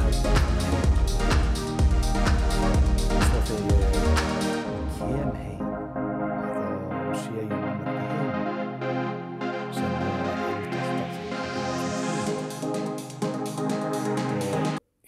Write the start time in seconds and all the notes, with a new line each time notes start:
Already playing: C#3 F3 G#3 F4 G#4
0.00 F1 F3 G#3 C#4 G#4 D#5, closed hi-hat
0.12 open hi-hat, tambourine
0.24 F1 F3 G#3 C#4 G#4 D#5, closed hi-hat, tambourine
0.36 kick, clap, closed hi-hat, ride, tambourine
0.48 F2 F3 G#3 C#4 G#4 D#5, closed hi-hat, tambourine
0.60 open hi-hat, tambourine
0.72 F2 F3 G#3 C#4 G#4 A#4, closed hi-hat, tambourine
0.84 D#1 A#2 D#3 G3 A#3 D#4 G4 A#4, kick, closed hi-hat, ride, tambourine
0.96 closed hi-hat, tambourine
1.07 open hi-hat, tambourine
1.19 D#1 G3 A#3 D#4 A#4 F5, closed hi-hat, tambourine
1.31 kick, clap, closed hi-hat, ride, tambourine
1.43 closed hi-hat
1.55 open hi-hat, tambourine
1.67 closed hi-hat, tambourine
1.79 D#1 G3 A#3 D#4 A#4 D#5, kick, closed hi-hat, ride, tambourine
1.91 D#1 G3 A#3 D#4 A#4 F5, closed hi-hat
2.03 open hi-hat, tambourine
2.15 D#1 G3 A#3 D#4 A#4 F5, closed hi-hat, tambourine
2.27 kick, clap, closed hi-hat, ride, tambourine
2.38 D#1 G3 A#3 D#4 A#4 F5, closed hi-hat, tambourine
2.50 open hi-hat, tambourine
2.62 D#1 G3 A#3 D#4 A#4 C#5, closed hi-hat, tambourine
2.74 D#1 G3 A#3 D#4 A#4, kick, closed hi-hat, ride, tambourine
2.86 closed hi-hat, tambourine
2.98 open hi-hat, tambourine
3.10 D#1 G3 A#3 D#4 A#4 F5, closed hi-hat, tambourine
3.22 kick, clap, closed hi-hat, ride, tambourine
3.34 closed hi-hat
3.46 open hi-hat, tambourine
3.58 closed hi-hat, tambourine
3.69 D#1 G3 A#3 D#4 A#4 D#5, kick, closed hi-hat, ride, tambourine
3.81 D#1 G3 A#3 D#4 A#4 F5, closed hi-hat, tambourine
3.93 D#1 G3 A#3 D#4 A#4 F5, open hi-hat, tambourine
4.05 D#2 G3 A#3 D#4 A#4 C#5, closed hi-hat, tambourine
4.17 clap, closed hi-hat, ride, tambourine
4.29 closed hi-hat, tambourine
4.41 G3 A#3 D#4 A#4 G5, open hi-hat, tambourine
4.53 closed hi-hat, tambourine
4.65 C3 D#3 G#3 C4 D#4 G#4 C5 D#5, impact
5.00 G#3 C4 D#4 C5 F5
5.60 G#3 C4 D#4 C5 D#5
5.72 G#3 C4 D#4 C5 F5
5.96 G#3 C4 D#4 C5 F5
6.19 G#3 C4 D#4 C5 F5
6.43 G#3 C4 D#4 C5 D#5
6.55 G#3 C4 D#4 C5 D#5
6.91 G#3 C4 D#4 C5 F5
7.50 G#3 C4 D#4 C5 D#5
7.62 G#3 C4 D#4 C5 F5
7.86 G#3 C4 D#4 C5 F5
8.10 G#3 C4 D#4 C5 F5
8.34 G#3 C4 D#4 C5 D#5
8.46 F3 G#3 C4 F4 C5 F5, riser
8.81 G#3 C4 F4 C5 G5
9.41 G#3 C4 F4 C5 F5
9.53 G#3 C4 F4 C5 G5
9.77 G#3 C4 F4 C5 G5
10.00 G#3 C4 F4 C5 G5
10.24 G#3 C4 F4 C5 D#5
10.36 G#3 C4 F4 C5 F5
10.72 G#3 C4 F4 C5 G5
11.31 G#3 C4 F4 C5 F5
11.43 G#3 C4 F4 C5 G5
11.55 G#3 C4 F4 C5 G5
11.67 G#3 C4 F4 C5 D#5
12.03 G#3 C4 F4 C5 G#5
12.26 C3 D#3 G#3 C4 D#4 G#4 C5, snare, closed hi-hat, riser
12.38 closed hi-hat
12.50 open hi-hat
12.62 D#3 G#3 C4 G#4 D#5, closed hi-hat
12.74 snare, closed hi-hat
12.86 closed hi-hat
12.98 open hi-hat
13.10 closed hi-hat
13.22 D#3 G#3 C4 G#4 C5, snare, closed hi-hat
13.34 D#3 G#3 C4 G#4 D#5, closed hi-hat
13.46 open hi-hat
13.58 D#3 G#3 C4 G#4 D#5, closed hi-hat
13.69 snare, closed hi-hat
13.81 D#3 G#3 C4 G#4 D#5, closed hi-hat
13.93 open hi-hat
14.05 D#3 G#3 C4 G#4 A#4, closed hi-hat
14.17 D#3 G#3 C4 G#4 C5, snare, closed hi-hat
14.29 closed hi-hat
14.41 open hi-hat
14.53 D#3 G#3 C4 G#4 D#5, closed hi-hat
14.65 snare, closed hi-hat